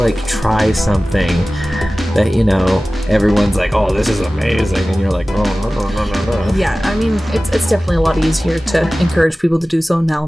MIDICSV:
0, 0, Header, 1, 6, 480
1, 0, Start_track
1, 0, Key_signature, 1, "minor"
1, 0, Tempo, 346821
1, 1308, Time_signature, 4, 2, 24, 8
1, 12772, End_track
2, 0, Start_track
2, 0, Title_t, "Ambient pad"
2, 0, Program_c, 0, 92
2, 0, Note_on_c, 0, 64, 84
2, 0, Note_on_c, 0, 67, 76
2, 0, Note_on_c, 0, 71, 92
2, 5116, Note_off_c, 0, 71, 0
2, 5145, Note_on_c, 0, 74, 90
2, 12771, Note_off_c, 0, 64, 0
2, 12772, Note_off_c, 0, 67, 0
2, 12772, Note_off_c, 0, 74, 0
2, 12772, End_track
3, 0, Start_track
3, 0, Title_t, "Synth stab"
3, 0, Program_c, 1, 62
3, 1068, Note_on_c, 1, 55, 95
3, 1068, Note_on_c, 1, 64, 90
3, 1068, Note_on_c, 1, 71, 101
3, 1174, Note_off_c, 1, 55, 0
3, 1174, Note_off_c, 1, 64, 0
3, 1174, Note_off_c, 1, 71, 0
3, 2508, Note_on_c, 1, 55, 100
3, 2508, Note_on_c, 1, 64, 92
3, 2508, Note_on_c, 1, 71, 111
3, 2574, Note_off_c, 1, 55, 0
3, 2574, Note_off_c, 1, 64, 0
3, 2574, Note_off_c, 1, 71, 0
3, 4548, Note_on_c, 1, 55, 92
3, 4548, Note_on_c, 1, 64, 83
3, 4548, Note_on_c, 1, 71, 96
3, 4654, Note_off_c, 1, 55, 0
3, 4654, Note_off_c, 1, 64, 0
3, 4654, Note_off_c, 1, 71, 0
3, 6347, Note_on_c, 1, 55, 105
3, 6347, Note_on_c, 1, 64, 90
3, 6347, Note_on_c, 1, 71, 113
3, 6414, Note_off_c, 1, 55, 0
3, 6414, Note_off_c, 1, 64, 0
3, 6414, Note_off_c, 1, 71, 0
3, 7308, Note_on_c, 1, 55, 85
3, 7308, Note_on_c, 1, 64, 77
3, 7308, Note_on_c, 1, 71, 96
3, 7414, Note_off_c, 1, 55, 0
3, 7414, Note_off_c, 1, 64, 0
3, 7414, Note_off_c, 1, 71, 0
3, 8747, Note_on_c, 1, 55, 95
3, 8747, Note_on_c, 1, 64, 87
3, 8747, Note_on_c, 1, 71, 107
3, 8853, Note_off_c, 1, 64, 0
3, 8853, Note_off_c, 1, 71, 0
3, 8854, Note_off_c, 1, 55, 0
3, 10187, Note_on_c, 1, 64, 96
3, 10187, Note_on_c, 1, 71, 115
3, 10188, Note_on_c, 1, 55, 100
3, 10254, Note_off_c, 1, 55, 0
3, 10254, Note_off_c, 1, 64, 0
3, 10254, Note_off_c, 1, 71, 0
3, 11148, Note_on_c, 1, 55, 88
3, 11148, Note_on_c, 1, 64, 79
3, 11148, Note_on_c, 1, 71, 95
3, 11254, Note_off_c, 1, 55, 0
3, 11254, Note_off_c, 1, 64, 0
3, 11254, Note_off_c, 1, 71, 0
3, 12228, Note_on_c, 1, 55, 93
3, 12228, Note_on_c, 1, 64, 83
3, 12228, Note_on_c, 1, 71, 98
3, 12334, Note_off_c, 1, 55, 0
3, 12334, Note_off_c, 1, 64, 0
3, 12334, Note_off_c, 1, 71, 0
3, 12772, End_track
4, 0, Start_track
4, 0, Title_t, "Detuned saw bass"
4, 0, Program_c, 2, 39
4, 827, Note_on_c, 2, 40, 100
4, 1288, Note_off_c, 2, 40, 0
4, 1308, Note_on_c, 2, 28, 100
4, 2009, Note_off_c, 2, 28, 0
4, 2027, Note_on_c, 2, 38, 98
4, 2488, Note_off_c, 2, 38, 0
4, 5148, Note_on_c, 2, 28, 98
4, 5849, Note_off_c, 2, 28, 0
4, 5867, Note_on_c, 2, 38, 96
4, 6328, Note_off_c, 2, 38, 0
4, 8507, Note_on_c, 2, 40, 98
4, 8968, Note_off_c, 2, 40, 0
4, 8988, Note_on_c, 2, 28, 99
4, 9689, Note_off_c, 2, 28, 0
4, 9708, Note_on_c, 2, 38, 93
4, 10169, Note_off_c, 2, 38, 0
4, 12347, Note_on_c, 2, 38, 101
4, 12772, Note_off_c, 2, 38, 0
4, 12772, End_track
5, 0, Start_track
5, 0, Title_t, "Wobble bass"
5, 0, Program_c, 3, 39
5, 0, Note_on_c, 3, 28, 99
5, 809, Note_off_c, 3, 28, 0
5, 2509, Note_on_c, 3, 40, 94
5, 3209, Note_off_c, 3, 40, 0
5, 3228, Note_on_c, 3, 35, 96
5, 3929, Note_off_c, 3, 35, 0
5, 3947, Note_on_c, 3, 28, 102
5, 5128, Note_off_c, 3, 28, 0
5, 6348, Note_on_c, 3, 40, 95
5, 7049, Note_off_c, 3, 40, 0
5, 7308, Note_on_c, 3, 28, 96
5, 8489, Note_off_c, 3, 28, 0
5, 10189, Note_on_c, 3, 40, 99
5, 10889, Note_off_c, 3, 40, 0
5, 10909, Note_on_c, 3, 29, 94
5, 11609, Note_off_c, 3, 29, 0
5, 11629, Note_on_c, 3, 35, 98
5, 12329, Note_off_c, 3, 35, 0
5, 12772, End_track
6, 0, Start_track
6, 0, Title_t, "Drums"
6, 108, Note_on_c, 9, 42, 95
6, 228, Note_on_c, 9, 38, 39
6, 246, Note_off_c, 9, 42, 0
6, 348, Note_on_c, 9, 42, 81
6, 367, Note_off_c, 9, 38, 0
6, 468, Note_on_c, 9, 40, 51
6, 487, Note_off_c, 9, 42, 0
6, 588, Note_on_c, 9, 36, 68
6, 588, Note_on_c, 9, 42, 96
6, 607, Note_off_c, 9, 40, 0
6, 708, Note_on_c, 9, 40, 37
6, 726, Note_off_c, 9, 36, 0
6, 726, Note_off_c, 9, 42, 0
6, 828, Note_on_c, 9, 38, 127
6, 828, Note_on_c, 9, 42, 83
6, 847, Note_off_c, 9, 40, 0
6, 948, Note_on_c, 9, 36, 114
6, 948, Note_on_c, 9, 40, 51
6, 967, Note_off_c, 9, 38, 0
6, 967, Note_off_c, 9, 42, 0
6, 1068, Note_on_c, 9, 42, 99
6, 1086, Note_off_c, 9, 40, 0
6, 1087, Note_off_c, 9, 36, 0
6, 1207, Note_off_c, 9, 42, 0
6, 1308, Note_on_c, 9, 36, 127
6, 1309, Note_on_c, 9, 42, 79
6, 1447, Note_off_c, 9, 36, 0
6, 1447, Note_off_c, 9, 42, 0
6, 1548, Note_on_c, 9, 36, 66
6, 1548, Note_on_c, 9, 42, 95
6, 1668, Note_on_c, 9, 40, 47
6, 1686, Note_off_c, 9, 36, 0
6, 1686, Note_off_c, 9, 42, 0
6, 1788, Note_on_c, 9, 38, 127
6, 1788, Note_on_c, 9, 42, 78
6, 1806, Note_off_c, 9, 40, 0
6, 1927, Note_off_c, 9, 38, 0
6, 1927, Note_off_c, 9, 42, 0
6, 2028, Note_on_c, 9, 42, 94
6, 2166, Note_off_c, 9, 42, 0
6, 2269, Note_on_c, 9, 42, 80
6, 2388, Note_on_c, 9, 40, 49
6, 2407, Note_off_c, 9, 42, 0
6, 2507, Note_on_c, 9, 42, 88
6, 2508, Note_on_c, 9, 36, 115
6, 2527, Note_off_c, 9, 40, 0
6, 2628, Note_on_c, 9, 40, 38
6, 2646, Note_off_c, 9, 36, 0
6, 2646, Note_off_c, 9, 42, 0
6, 2748, Note_on_c, 9, 38, 127
6, 2748, Note_on_c, 9, 42, 80
6, 2767, Note_off_c, 9, 40, 0
6, 2868, Note_on_c, 9, 40, 50
6, 2887, Note_off_c, 9, 38, 0
6, 2887, Note_off_c, 9, 42, 0
6, 2987, Note_on_c, 9, 42, 94
6, 3006, Note_off_c, 9, 40, 0
6, 3126, Note_off_c, 9, 42, 0
6, 3227, Note_on_c, 9, 42, 79
6, 3228, Note_on_c, 9, 36, 125
6, 3366, Note_off_c, 9, 36, 0
6, 3366, Note_off_c, 9, 42, 0
6, 3468, Note_on_c, 9, 42, 88
6, 3588, Note_on_c, 9, 40, 47
6, 3606, Note_off_c, 9, 42, 0
6, 3708, Note_on_c, 9, 38, 124
6, 3708, Note_on_c, 9, 42, 79
6, 3726, Note_off_c, 9, 40, 0
6, 3846, Note_off_c, 9, 38, 0
6, 3846, Note_off_c, 9, 42, 0
6, 3948, Note_on_c, 9, 42, 93
6, 4068, Note_on_c, 9, 38, 39
6, 4087, Note_off_c, 9, 42, 0
6, 4188, Note_on_c, 9, 42, 79
6, 4207, Note_off_c, 9, 38, 0
6, 4308, Note_on_c, 9, 40, 46
6, 4327, Note_off_c, 9, 42, 0
6, 4428, Note_on_c, 9, 36, 66
6, 4428, Note_on_c, 9, 42, 86
6, 4446, Note_off_c, 9, 40, 0
6, 4548, Note_on_c, 9, 40, 35
6, 4566, Note_off_c, 9, 36, 0
6, 4566, Note_off_c, 9, 42, 0
6, 4668, Note_on_c, 9, 38, 124
6, 4668, Note_on_c, 9, 42, 77
6, 4686, Note_off_c, 9, 40, 0
6, 4788, Note_on_c, 9, 36, 112
6, 4788, Note_on_c, 9, 40, 48
6, 4806, Note_off_c, 9, 38, 0
6, 4806, Note_off_c, 9, 42, 0
6, 4908, Note_on_c, 9, 42, 92
6, 4926, Note_off_c, 9, 36, 0
6, 4926, Note_off_c, 9, 40, 0
6, 5046, Note_off_c, 9, 42, 0
6, 5148, Note_on_c, 9, 36, 118
6, 5148, Note_on_c, 9, 42, 79
6, 5286, Note_off_c, 9, 36, 0
6, 5287, Note_off_c, 9, 42, 0
6, 5388, Note_on_c, 9, 36, 66
6, 5388, Note_on_c, 9, 42, 89
6, 5508, Note_on_c, 9, 40, 44
6, 5526, Note_off_c, 9, 36, 0
6, 5527, Note_off_c, 9, 42, 0
6, 5629, Note_on_c, 9, 38, 123
6, 5629, Note_on_c, 9, 42, 80
6, 5647, Note_off_c, 9, 40, 0
6, 5767, Note_off_c, 9, 38, 0
6, 5767, Note_off_c, 9, 42, 0
6, 5868, Note_on_c, 9, 42, 89
6, 6006, Note_off_c, 9, 42, 0
6, 6109, Note_on_c, 9, 42, 79
6, 6228, Note_on_c, 9, 40, 46
6, 6247, Note_off_c, 9, 42, 0
6, 6348, Note_on_c, 9, 36, 109
6, 6348, Note_on_c, 9, 42, 90
6, 6366, Note_off_c, 9, 40, 0
6, 6468, Note_on_c, 9, 40, 34
6, 6486, Note_off_c, 9, 36, 0
6, 6486, Note_off_c, 9, 42, 0
6, 6588, Note_on_c, 9, 38, 122
6, 6588, Note_on_c, 9, 42, 79
6, 6606, Note_off_c, 9, 40, 0
6, 6708, Note_on_c, 9, 40, 47
6, 6726, Note_off_c, 9, 38, 0
6, 6726, Note_off_c, 9, 42, 0
6, 6828, Note_on_c, 9, 42, 91
6, 6847, Note_off_c, 9, 40, 0
6, 6967, Note_off_c, 9, 42, 0
6, 7068, Note_on_c, 9, 36, 117
6, 7068, Note_on_c, 9, 42, 80
6, 7206, Note_off_c, 9, 36, 0
6, 7206, Note_off_c, 9, 42, 0
6, 7307, Note_on_c, 9, 42, 93
6, 7428, Note_on_c, 9, 40, 45
6, 7446, Note_off_c, 9, 42, 0
6, 7548, Note_on_c, 9, 38, 113
6, 7548, Note_on_c, 9, 42, 79
6, 7567, Note_off_c, 9, 40, 0
6, 7686, Note_off_c, 9, 38, 0
6, 7686, Note_off_c, 9, 42, 0
6, 7788, Note_on_c, 9, 42, 91
6, 7908, Note_on_c, 9, 38, 36
6, 7926, Note_off_c, 9, 42, 0
6, 8027, Note_on_c, 9, 42, 83
6, 8046, Note_off_c, 9, 38, 0
6, 8148, Note_on_c, 9, 40, 46
6, 8166, Note_off_c, 9, 42, 0
6, 8268, Note_on_c, 9, 36, 62
6, 8268, Note_on_c, 9, 42, 95
6, 8286, Note_off_c, 9, 40, 0
6, 8388, Note_on_c, 9, 40, 33
6, 8406, Note_off_c, 9, 36, 0
6, 8406, Note_off_c, 9, 42, 0
6, 8508, Note_on_c, 9, 38, 117
6, 8508, Note_on_c, 9, 42, 81
6, 8527, Note_off_c, 9, 40, 0
6, 8628, Note_on_c, 9, 36, 107
6, 8628, Note_on_c, 9, 40, 46
6, 8646, Note_off_c, 9, 38, 0
6, 8646, Note_off_c, 9, 42, 0
6, 8749, Note_on_c, 9, 42, 98
6, 8766, Note_off_c, 9, 36, 0
6, 8767, Note_off_c, 9, 40, 0
6, 8887, Note_off_c, 9, 42, 0
6, 8988, Note_on_c, 9, 36, 114
6, 8988, Note_on_c, 9, 42, 83
6, 9126, Note_off_c, 9, 42, 0
6, 9127, Note_off_c, 9, 36, 0
6, 9227, Note_on_c, 9, 42, 97
6, 9228, Note_on_c, 9, 36, 62
6, 9348, Note_on_c, 9, 40, 46
6, 9366, Note_off_c, 9, 42, 0
6, 9367, Note_off_c, 9, 36, 0
6, 9468, Note_on_c, 9, 38, 118
6, 9468, Note_on_c, 9, 42, 80
6, 9486, Note_off_c, 9, 40, 0
6, 9607, Note_off_c, 9, 38, 0
6, 9607, Note_off_c, 9, 42, 0
6, 9708, Note_on_c, 9, 42, 97
6, 9846, Note_off_c, 9, 42, 0
6, 9947, Note_on_c, 9, 42, 84
6, 10067, Note_on_c, 9, 40, 46
6, 10086, Note_off_c, 9, 42, 0
6, 10186, Note_on_c, 9, 42, 98
6, 10188, Note_on_c, 9, 36, 108
6, 10206, Note_off_c, 9, 40, 0
6, 10306, Note_on_c, 9, 40, 35
6, 10325, Note_off_c, 9, 42, 0
6, 10327, Note_off_c, 9, 36, 0
6, 10426, Note_on_c, 9, 38, 115
6, 10426, Note_on_c, 9, 42, 83
6, 10444, Note_off_c, 9, 40, 0
6, 10547, Note_on_c, 9, 40, 46
6, 10565, Note_off_c, 9, 38, 0
6, 10565, Note_off_c, 9, 42, 0
6, 10666, Note_on_c, 9, 42, 99
6, 10685, Note_off_c, 9, 40, 0
6, 10805, Note_off_c, 9, 42, 0
6, 10907, Note_on_c, 9, 42, 86
6, 10908, Note_on_c, 9, 36, 118
6, 11045, Note_off_c, 9, 42, 0
6, 11046, Note_off_c, 9, 36, 0
6, 11146, Note_on_c, 9, 42, 100
6, 11148, Note_on_c, 9, 36, 63
6, 11267, Note_on_c, 9, 40, 47
6, 11285, Note_off_c, 9, 42, 0
6, 11286, Note_off_c, 9, 36, 0
6, 11386, Note_on_c, 9, 38, 117
6, 11386, Note_on_c, 9, 42, 82
6, 11406, Note_off_c, 9, 40, 0
6, 11525, Note_off_c, 9, 38, 0
6, 11525, Note_off_c, 9, 42, 0
6, 11627, Note_on_c, 9, 42, 96
6, 11748, Note_on_c, 9, 38, 36
6, 11766, Note_off_c, 9, 42, 0
6, 11867, Note_on_c, 9, 42, 89
6, 11886, Note_off_c, 9, 38, 0
6, 11988, Note_on_c, 9, 40, 47
6, 12006, Note_off_c, 9, 42, 0
6, 12107, Note_on_c, 9, 42, 97
6, 12126, Note_off_c, 9, 40, 0
6, 12227, Note_on_c, 9, 40, 36
6, 12245, Note_off_c, 9, 42, 0
6, 12346, Note_on_c, 9, 38, 118
6, 12346, Note_on_c, 9, 42, 85
6, 12366, Note_off_c, 9, 40, 0
6, 12467, Note_on_c, 9, 40, 49
6, 12485, Note_off_c, 9, 38, 0
6, 12485, Note_off_c, 9, 42, 0
6, 12587, Note_on_c, 9, 42, 99
6, 12605, Note_off_c, 9, 40, 0
6, 12725, Note_off_c, 9, 42, 0
6, 12772, End_track
0, 0, End_of_file